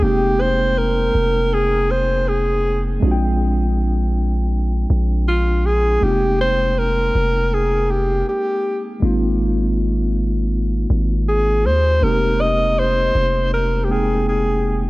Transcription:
0.00 F1 G#3 A#3 C4 D#4 G4
0.05 G5
0.41 C5
0.78 A#4
1.15 F1
1.54 G#4
1.91 C5
2.28 G#4
3.00 A#1 G#3 C4 D4 F4
3.05 F#4
3.11 G5
4.90 A#1
5.28 F4
5.66 G#4
6.00 F1 G#3 A#3 C4 D#4 G4
6.05 F4
6.12 G5
6.41 C5
6.79 A#4
7.15 F1
7.54 G#4
7.91 G4
8.29 G4
9.00 G#1 G#3 A#3 C4
9.04 D#4 F4
10.90 G#1
11.28 G#4
11.65 D#2 C5
12.00 F1 G#3 A#3 C4 D#4 A#4
12.05 G4
12.41 D#5
12.79 C5
13.15 F1
13.54 A#4
13.84 G4
13.89 G#3 A#3 C4 D#4 G#4 G5
14.29 G#4

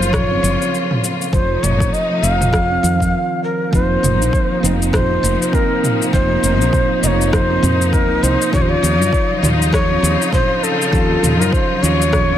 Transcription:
Already playing: F#1 C#3 A#3 F4 C5
0.02 shaker
0.13 F3 C#5, kick, cross-stick, mid tom, shaker
0.31 C4
0.43 F#1 F3, shaker
0.62 shaker
0.74 shaker
0.91 mid tom
1.04 shaker
1.22 shaker
1.32 F1 C3 F3 A3 D#4 C5, kick, shaker
1.63 F1 F3 C#5, mid tom, shaker
1.80 A1 D#4, kick, shaker
1.93 D#5, shaker
2.11 F3
2.22 F1 F3 F5, shaker
2.41 mid tom, shaker
2.53 F3, kick, cross-stick, shaker
2.71 C4
2.83 F2 D#3, shaker
3.00 F3, kick, shaker
3.44 A#4
3.71 F1 C3 F3 A#3 C4 D#4 C5, kick, shaker
3.75 D#4
4.03 F1, mid tom, shaker
4.21 A#1 D#4, shaker
4.33 kick, shaker
4.51 F3
4.61 F1 F3 A#3 C4
4.65 D#4, shaker
4.82 shaker
4.93 F3 C5, kick, cross-stick, mid tom, shaker
5.11 C4
5.23 F1 F3, shaker
5.42 shaker
5.52 A#3 C4 D#4 A#4, kick, shaker
5.83 mid tom, shaker
6.02 shaker
6.11 F1 F3 A#3 C4 D#4 C5, kick, shaker
6.43 F1 F3, shaker
6.61 A#1 D#4, shaker
6.73 kick, mid tom, shaker
6.91 F3
7.01 F1 C3 F3 A#3 D#4 D#5, shaker
7.07 C#5
7.21 shaker
7.33 F3 C5, kick, cross-stick, shaker
7.51 C4
7.63 F2 F3, mid tom, shaker
7.82 shaker
7.92 A#3 C4 D#4 A#4, kick, shaker
8.10 C2
8.23 C2 C5, shaker
8.42 shaker
8.53 D#2 C#3 F3 C#4 F4 C#5, kick, mid tom, shaker
8.62 C5
8.69 C#5
8.83 D#2 F3, shaker
9.00 F#2 D#4, shaker
9.13 kick, shaker
9.31 F#3
9.43 D#2 F3 F4, mid tom, shaker
9.62 shaker
9.73 F3 C#5, kick, cross-stick, shaker
9.91 C4
10.02 D#2 F3, shaker
10.22 shaker
10.33 F4 C5, kick, mid tom, shaker
10.63 A4, shaker
10.82 shaker
10.93 D#2 F3 C#4 F4, kick, shaker
11.23 D#2 F3, mid tom, shaker
11.40 F#2 D#4 A#4, shaker
11.52 C5, kick, shaker
11.71 F#3
11.82 D#2 F3 C#4 F4 C#5, shaker
12.02 shaker
12.13 F3, kick, cross-stick, mid tom, shaker
12.32 C4

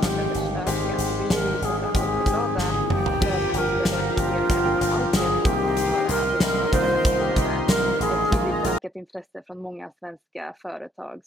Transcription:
Already playing: D#3 G#3 C4 G4
0.03 G#1 G4, snare, closed hi-hat
0.35 G1, closed hi-hat
0.66 G#1 D#3 G#3 C4 G4, closed hi-hat
0.98 G#1, closed hi-hat
1.30 G#1 A#4, snare, closed hi-hat
1.62 G#1 G#4, closed hi-hat
1.81 G#4
1.94 G#1 D#3 G#3 C4 G4 G#4, kick, closed hi-hat
2.26 G#2 D#3 G#3 C4 G5, kick, closed hi-hat
2.58 G#1, snare
2.62 G#4
2.74 high tom
2.89 F#1 G4, mid tom
3.06 floor tom
3.21 G1 F3 A#3 D4 G4 F5 G5 A#5, kick, crash
3.53 G1 A#4, closed hi-hat
3.85 G1 A#4, snare, closed hi-hat, tambourine
4.16 G1 F3 A#3 D4 F4 G4, kick, closed hi-hat
4.50 G1, kick, closed hi-hat
4.64 F3 A#3 D4 G5
4.81 G1, closed hi-hat
5.13 G1 G#4, snare, closed hi-hat, tambourine
5.44 C2 D#3 A#3 C4 G4 A#4 D#5 C6, kick, closed hi-hat
5.77 closed hi-hat
6.09 C2 A#4, closed hi-hat
6.40 C2 A#4, snare, closed hi-hat, tambourine
6.72 C2 D#3 A#3 C4 F4 C5, kick, closed hi-hat
7.05 C2, kick, closed hi-hat
7.20 D#3 A#3 C4 G4
7.36 C2, kick, closed hi-hat
7.68 C2 A#4, snare, closed hi-hat, tambourine
8.00 A1 G#4, closed hi-hat
8.31 A#1 D#3 G#3 A#3 F4 D#5 A#5, kick, closed hi-hat
8.64 A#1 A#4, closed hi-hat

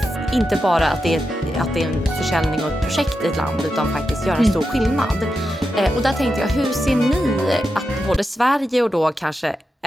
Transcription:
0.02 F#1 A#3 E4 F#4 D5 F#5, muted clean electric guitar stroke, kick, closed hi-hat
0.15 D4 E4 A#4 C#5
0.28 F#1 D4 E4 A#4 C#5, kick, closed hi-hat
0.41 muted clean electric guitar stroke, kick
0.53 A#3 E4 F#4 C#5, snare, closed hi-hat
0.60 D5
0.66 muted clean electric guitar stroke
0.78 F#1 C#4 D4 E4 A#4 C#5 E5, kick, open hi-hat
0.91 muted clean electric guitar stroke, snare
1.03 F#2 A#3 E4 F#4 G#4, snare
1.16 F#1, muted clean electric guitar stroke, snare
1.28 A#3 D4 E4 F#4 A#4 C#5 D5
1.42 C#2, muted clean electric guitar stroke, high tom
1.54 C#2 B3 D4 G#4 C#5, muted clean electric guitar stroke, mid tom
1.61 E4
1.67 F#1 B3 E4 G#4 C#5
1.79 B3 E4 G#4 C#5, floor tom
1.92 G#1, muted clean electric guitar stroke, floor tom
2.05 F#1 F#5, muted clean electric guitar stroke, kick, crash
2.18 A3 E4 F#4 C#5
2.31 A3 E4 F#4 C#5, closed hi-hat
2.44 G#1, muted clean electric guitar stroke, kick, closed hi-hat
2.58 E5, snare
2.68 F#1 A3 E4 F#4 B4, muted clean electric guitar stroke
2.82 F#2 A3 E4 F#4 C#5, kick, open hi-hat
2.94 C#4 A4 C#5 E5, muted clean electric guitar stroke, snare, closed hi-hat
3.07 muted clean electric guitar stroke, kick, closed hi-hat
3.20 A3 C#4 E4 F#4 A4 C#5 E5, closed hi-hat
3.32 E2 A3 E4 F#4 C#5, closed hi-hat
3.45 C#4 A4 E5, muted clean electric guitar stroke, closed hi-hat
3.58 F#2, muted clean electric guitar stroke, snare
3.70 A3 C#4 E4 F#4 A4 C#5 E5, muted clean electric guitar stroke
3.83 C#2 A3 E4 F#4 C#5 E5, open hi-hat
3.96 F1, muted clean electric guitar stroke, snare, closed hi-hat
4.09 F#1, muted clean electric guitar stroke, kick, closed hi-hat
4.21 A3 E4 F#4 C#5 E5, closed hi-hat
4.34 A3 E4 F#4 C#5, closed hi-hat
4.46 G#1, muted clean electric guitar stroke, kick, snare, closed hi-hat
4.61 F#5, snare
4.72 F#1 A3 E4 F#4 G#4, muted clean electric guitar stroke
4.80 A4
4.85 F#2 A3 E4 F#4 C#5, kick, open hi-hat
4.98 C#4 A4 E5, muted clean electric guitar stroke, closed hi-hat
5.10 E2, muted clean electric guitar stroke, kick, closed hi-hat
5.23 A3 C#4 E4 F#4 A4 C#5 E5, closed hi-hat
5.34 E2 A3 E4 F#4 C#5, closed hi-hat
5.47 C#4 A4 E5, muted clean electric guitar stroke, closed hi-hat
5.52 D5
5.60 F#2, muted clean electric guitar stroke, snare
5.73 A3 D4 E4 F#4 B4 C#5 F#5
5.85 D2 A3 D4 F#4 B4, kick, open hi-hat
5.98 C#2, muted clean electric guitar stroke, snare, closed hi-hat
6.11 D2 E5, muted clean electric guitar stroke, closed hi-hat
6.24 A3 D4 F#4 B4, closed hi-hat
6.36 A3 D4 F#4 B4, closed hi-hat
6.49 E2, muted clean electric guitar stroke, kick, closed hi-hat
6.64 D5, snare
6.75 D2 A3 D4 F#4 B4, muted clean electric guitar stroke, closed hi-hat
6.86 D3 A3 D4 F#4 B4, kick, open hi-hat
7.00 D4 B4 C5 F#5, muted clean electric guitar stroke, snare, closed hi-hat
7.13 D2, muted clean electric guitar stroke, kick, closed hi-hat
7.25 A3 C#4 D4 F#4 B4 F#5
7.37 F#2 A3 D4 F#4 B4, closed hi-hat
7.50 D4 B4 F#5, muted clean electric guitar stroke, closed hi-hat
7.62 G#2, muted clean electric guitar stroke, snare
7.76 G#3 D#4 F#4 C5 F#5, muted clean electric guitar stroke
7.88 C2 G#3 D#4 F#4 C5 C#5, open hi-hat
8.01 C2, muted clean electric guitar stroke, snare, closed hi-hat

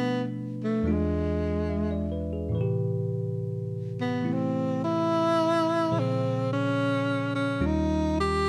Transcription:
Already playing: B2 F3 A3 B3 D4 B4
0.64 A3
0.83 E2 E3 G#3 D4
0.87 F4
0.92 G#3
1.69 E5
1.91 D5
2.12 B4
2.33 G#4
2.49 A2 E3
2.55 C3 B4
2.61 G4
4.01 B3
4.22 E3 A3 C4 E4
4.33 C4
4.84 E4
5.92 A#2 C#3 F3 G#4 C5
5.99 C4
6.53 C#4
7.35 C#4
7.60 D#2 D#3 G3 C#4 F4
7.66 D#4
8.20 G4

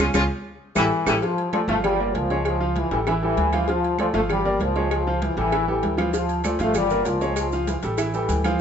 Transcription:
0.00 C#2
0.14 C#2 F3 G#3 C#4 F4 G#4, cowbell, high conga, high timbale, claves, maracas
0.75 A1 E3 A3 C#4 E4 G4 A4, cowbell, high conga, high timbale, claves, maracas
1.06 A1 E3 A3 C#4 E4 G4 A4, cowbell, high conga, high timbale, claves, maracas
1.22 F3 F4 F5, cowbell, high conga, low agogo
1.38 high conga, low agogo
1.52 F3 A3 A4 D5, cowbell, high conga, low timbale, low agogo, claves
1.68 G1 F3 A3 F4 F5, cowbell, low agogo
1.84 G3, cowbell, high conga, low conga, low agogo, claves
2.00 A#3 A#4 D5, high conga
2.14 C#2 F3, cowbell, high conga, low timbale, low agogo
2.30 G#3 G#4 C#5, low agogo
2.45 F3, cowbell, low agogo, claves
2.60 F3 F4 F5, high conga
2.76 E3, cowbell, high conga, low timbale, low agogo
2.91 A1 E3 G3 G4 A4, cowbell, high conga
3.07 E3 E4 E5, cowbell, high conga, low agogo, claves
3.22 E3 G3 G4 A4, high conga
3.37 D2, cowbell, high conga, low timbale, low agogo
3.53 F3 F4 F5, cowbell, high conga, low agogo, claves
3.68 F3 F4 F5, cowbell, high conga, low agogo
3.84 high conga, low agogo
3.98 F3 A3 A4 D5, cowbell, high conga, low timbale, low agogo, claves
4.14 G1 F3 A3 F4 F5, cowbell, low agogo
4.29 G3, cowbell, high conga, low conga, low agogo, claves
4.45 A#3 A#4 D5, high conga, low conga
4.60 C#2 F3, cowbell, high conga, low timbale, low agogo
4.76 G#3 G#4 C#5, high conga, low agogo
4.91 F3, cowbell, low agogo, claves
5.07 F3 F4 F5, high conga
5.22 E3, cowbell, high conga, low timbale, low agogo
5.37 A1 E3 G3 G4 A4, cowbell, high conga
5.52 E3 E4 E5, cowbell, high conga, low agogo, claves
5.67 E3 G3 G4 A4, high conga
5.83 D2, cowbell, high conga, low timbale, low agogo
5.97 F3 F4 F5, cowbell, high conga, low agogo, claves
6.13 F3 F4 F5, cowbell, high conga, low agogo, maracas
6.29 high conga, low agogo, maracas
6.44 F3 A3 A4 D5, cowbell, high conga, low timbale, low agogo, claves, maracas
6.59 G1 F3 A3 F4 F5, cowbell, high conga, low agogo, maracas
6.74 G3, cowbell, high conga, low conga, low agogo, claves, maracas
6.90 A#3 A#4 D5, high conga, low conga, maracas
7.05 C#2 F3, cowbell, high conga, low timbale, low agogo, maracas
7.21 G#3 G#4 C#5, low agogo, maracas
7.36 F3, cowbell, high conga, low agogo, claves, maracas
7.52 F3 F4 F5, high conga, maracas
7.67 E3, cowbell, high conga, low timbale, low agogo, maracas
7.83 A1 G3 G4 A4, cowbell, high conga, maracas
7.98 E3 E4 E5, cowbell, high conga, low agogo, claves, maracas
8.13 E3 G3 G4 A4, high conga, maracas
8.29 D2, cowbell, high conga, low timbale, low agogo, maracas
8.44 F3 F4 F5, cowbell, high conga, low agogo, claves, maracas

